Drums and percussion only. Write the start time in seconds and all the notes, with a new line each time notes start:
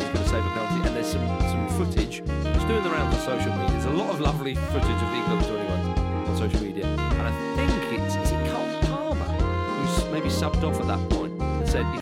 0.14 snare
0.26 kick, closed hi-hat
0.55 open hi-hat
0.70 closed hi-hat
0.84 kick, snare, closed hi-hat
1.13 open hi-hat
1.27 closed hi-hat
1.40 kick, closed hi-hat
1.68 open hi-hat
1.84 closed hi-hat
1.97 kick, snare, closed hi-hat
2.26 open hi-hat
2.41 closed hi-hat
2.54 kick, closed hi-hat
2.82 open hi-hat
2.98 closed hi-hat
3.11 kick, snare, closed hi-hat
3.40 open hi-hat
3.55 closed hi-hat
3.68 kick, closed hi-hat
3.96 open hi-hat
4.12 closed hi-hat
4.25 kick, snare, closed hi-hat
4.54 open hi-hat
4.69 closed hi-hat
4.82 kick, closed hi-hat
5.11 open hi-hat
5.26 closed hi-hat
5.40 kick, snare, closed hi-hat
5.69 open hi-hat
5.83 closed hi-hat
5.97 kick, closed hi-hat
6.25 open hi-hat
6.40 closed hi-hat
6.54 kick, snare, closed hi-hat
6.82 open hi-hat
6.97 closed hi-hat
7.10 kick, closed hi-hat
7.39 open hi-hat
7.55 closed hi-hat
7.68 kick, snare, closed hi-hat
7.97 open hi-hat
8.12 closed hi-hat
8.25 kick, closed hi-hat
8.54 open hi-hat
8.69 closed hi-hat
8.82 kick, snare, closed hi-hat
9.11 open hi-hat
9.25 closed hi-hat
9.39 kick, closed hi-hat
9.68 open hi-hat
9.84 closed hi-hat
9.97 kick, snare, closed hi-hat
10.26 open hi-hat
10.41 closed hi-hat
10.54 kick, closed hi-hat
10.82 open hi-hat
10.97 closed hi-hat
11.11 kick, snare, closed hi-hat
11.39 open hi-hat
11.54 closed hi-hat
11.67 kick, closed hi-hat
11.96 open hi-hat